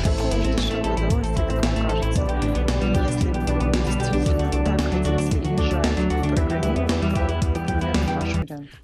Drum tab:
CC |x---------------|----------------|----------------|----------------|
HH |xxxxxxxxxxxxxxxx|xxxxxxxxxxxxxxxx|xxxxxxxxxxxxxxxx|xxxxxxxxxxxxxxxx|
SD |----o-------o---|----o-------o---|----o-------o---|----o-------o---|
BD |o-------o-o-----|o-----o-o-------|o-------o-o-----|o-----o-o-o-----|